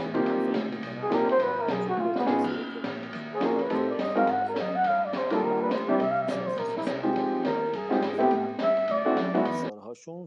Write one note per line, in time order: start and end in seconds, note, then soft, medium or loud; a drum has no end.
0.00 0.22 E2 medium
0.14 0.52 A#3 medium
0.14 0.51 C4 medium
0.14 0.51 D#4 medium
0.14 0.51 F4 medium
0.14 0.52 G4 medium
0.14 ride medium
0.23 0.51 D#2 medium
0.23 ride medium
0.52 0.80 D2 loud
0.52 snare medium
0.52 hi-hat pedal medium
0.52 ride medium
0.72 ride medium
0.81 1.09 C2 medium
0.81 ride medium
1.03 1.16 G#4 loud
1.10 1.27 A#1 medium
1.10 1.26 A#3 medium
1.10 1.27 C4 medium
1.10 1.26 D#4 medium
1.10 1.26 F4 medium
1.10 1.27 G4 medium
1.10 snare medium
1.10 hi-hat pedal medium
1.10 ride medium
1.14 1.30 A#4 medium
1.27 1.45 C5 loud
1.27 muted upright bass stroke soft
1.27 ride soft
1.38 1.67 G#1 medium
1.38 ride medium
1.43 1.62 B4 loud
1.60 1.73 A#4 medium
1.67 1.96 B1 loud
1.67 snare medium
1.67 hi-hat pedal medium
1.67 ride medium
1.71 1.88 G#4 medium
1.88 2.01 F#4 loud
1.97 2.25 C#2 loud
1.97 2.16 F4 medium
1.97 high tom medium
2.15 2.24 B3 loud
2.15 snare medium
2.25 2.54 G#1 loud
2.25 2.42 B3 medium
2.25 2.42 C#4 medium
2.25 2.42 D#4 medium
2.25 2.42 F4 medium
2.25 2.42 G#4 medium
2.25 snare medium
2.25 hi-hat pedal medium
2.44 kick medium
2.44 crash medium
2.54 2.82 F#1 medium
2.82 3.11 A#1 medium
2.82 snare medium
2.82 hi-hat pedal medium
2.82 ride medium
3.03 ride soft
3.12 3.40 D#2 medium
3.12 ride medium
3.34 3.47 G#4 medium
3.40 3.68 F2 loud
3.40 3.57 A#3 medium
3.40 3.57 C#4 medium
3.40 3.57 F4 medium
3.40 3.58 F#4 medium
3.40 3.58 G#4 medium
3.40 snare medium
3.40 hi-hat pedal medium
3.40 ride medium
3.46 3.63 A#4 medium
3.59 3.75 B4 medium
3.59 ride medium
3.69 3.97 A2 medium
3.69 3.86 A3 medium
3.69 3.86 C4 medium
3.69 3.86 D#4 medium
3.69 3.86 G4 medium
3.69 3.86 A4 medium
3.69 ride medium
3.74 3.89 C5 medium
3.90 4.03 D5 medium
3.97 4.26 G2 medium
3.97 4.17 D#5 medium
3.97 snare medium
3.97 hi-hat pedal medium
3.97 ride medium
4.15 4.26 G#3 medium
4.15 4.26 C4 medium
4.15 4.26 D#4 medium
4.15 4.26 F#4 medium
4.15 4.26 A#4 medium
4.15 4.32 F5 medium
4.15 ride soft
4.27 4.55 G#2 loud
4.27 4.47 F#5 loud
4.27 ride medium
4.48 4.61 A#4 medium
4.56 4.83 F#2 medium
4.56 4.77 D#5 medium
4.56 snare medium
4.56 hi-hat pedal medium
4.56 ride medium
4.76 4.89 F#5 loud
4.83 5.12 G2 medium
4.83 5.06 F5 medium
4.83 ride medium
5.05 5.19 D5 medium
5.12 5.40 F2 medium
5.12 snare medium
5.12 hi-hat pedal medium
5.12 ride medium
5.17 5.33 C5 medium
5.23 snare soft
5.30 5.68 G3 medium
5.30 5.69 A#3 medium
5.30 5.68 D4 medium
5.30 5.69 F4 medium
5.30 5.46 A4 medium
5.30 5.69 A#4 medium
5.30 snare soft
5.30 ride medium
5.40 5.69 D#2 loud
5.45 5.61 A#4 medium
5.61 5.74 B4 loud
5.69 5.97 D2 medium
5.69 5.89 C5 medium
5.69 snare medium
5.69 hi-hat pedal medium
5.69 ride medium
5.88 5.99 G3 medium
5.88 5.98 C4 medium
5.88 5.98 D4 medium
5.88 5.98 E4 medium
5.88 5.98 G4 medium
5.88 6.03 D5 medium
5.98 6.27 C2 medium
5.98 6.13 E5 loud
5.98 ride medium
6.11 6.23 F5 loud
6.22 6.32 E5 medium
6.28 6.56 B1 medium
6.28 6.48 D5 medium
6.28 snare medium
6.28 hi-hat pedal medium
6.28 ride medium
6.46 6.60 C5 medium
6.46 kick medium
6.56 6.84 A#1 medium
6.56 6.76 A#4 medium
6.56 ride medium
6.68 snare soft
6.77 6.83 E4 medium
6.77 snare soft
6.85 7.13 C2 medium
6.85 snare medium
6.85 hi-hat pedal medium
6.85 ride medium
7.03 7.41 G#3 medium
7.03 7.41 C4 medium
7.03 7.41 D#4 medium
7.03 7.41 F4 medium
7.03 7.41 G4 medium
7.14 7.42 F2 medium
7.14 ride medium
7.43 7.71 D#2 loud
7.43 7.77 A#4 medium
7.43 snare medium
7.43 hi-hat pedal medium
7.43 ride medium
7.72 8.00 G2 medium
7.72 8.20 G#4 medium
7.72 ride medium
7.90 8.00 G#3 medium
7.90 8.00 C4 medium
7.90 8.00 D#4 medium
7.90 8.00 F4 medium
7.90 8.00 G4 medium
7.90 snare medium
8.01 8.29 G#2 loud
8.01 snare medium
8.01 hi-hat pedal medium
8.01 ride medium
8.18 8.28 A3 medium
8.18 8.29 B3 medium
8.18 8.28 C4 medium
8.18 8.28 E4 medium
8.18 8.29 G4 loud
8.18 8.47 G4 medium
8.18 ride medium
8.30 8.58 A2 medium
8.30 ride medium
8.58 8.86 G2 loud
8.58 snare medium
8.58 hi-hat pedal medium
8.58 ride medium
8.63 8.93 E5 loud
8.77 ride medium
8.87 9.15 D2 medium
8.87 9.39 D5 loud
8.87 ride medium
9.05 9.15 A3 medium
9.05 9.15 C4 medium
9.05 9.15 D4 medium
9.05 9.15 E4 medium
9.05 9.15 F#4 loud
9.16 9.44 F#2 loud
9.16 snare medium
9.16 hi-hat pedal medium
9.16 ride medium
9.34 9.44 G#3 medium
9.34 9.44 B3 medium
9.34 9.44 D#4 medium
9.34 9.44 E4 medium
9.34 9.44 F#4 medium
9.34 9.65 B4 medium
9.34 ride medium
9.45 9.70 E2 loud
9.45 ride medium
9.63 snare medium